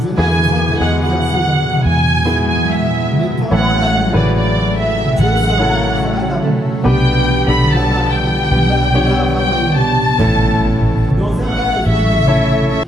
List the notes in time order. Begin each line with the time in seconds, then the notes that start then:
Already playing: D3 E3 F#3 D4 E4 F#4 A4
0.17 E2 E3 G#3 B3 E4 F#4 G#4 G#5
0.80 E2 B3 E4 F#4 G#4 F#5
1.03 F#5
1.85 E2 G#5
2.25 B3 E4 F#4 G#4
2.50 G#5
2.71 E5
3.50 A1 A2 C#3 E3 F#3 A3 C#4 E4 F#4 A4
3.54 A4 F#5
4.13 A1 C#3 E4 F#4 B4
4.17 D5
4.36 D5
4.79 E5
5.17 A1 F#3 A3 C#4 A4 F#5
5.58 C#4 E4 F#4 A4
6.42 F#3 A3 C#4 A4
6.84 B1 B2 D3 G3 B3 D4 G4 B4 G5
6.88 D4 G4
7.46 B1 B3 D4 G4 A4 B5
7.70 A5
8.11 G5
8.50 B1 G3 B3 D4 G4
8.94 B3 D4 G4 C#5
9.37 G5
9.76 B3 D4 G4 A5
10.16 A1 A2 E3 A3 C#4 E4 A4 E5 C#6, impact
10.21 E4 A4
10.81 A1
11.46 F#5
11.85 A1 A3 C#4 E4 A4 E5
12.26 A3 C#4 E4 A4
12.68 A3 C#4 E4 A4 E5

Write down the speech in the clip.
Genèse 31, verset 24. Mais pendant la nuit, Dieu se montre à Laban, la, la, la Ramaïenne. Dans un rêve, il lui dit,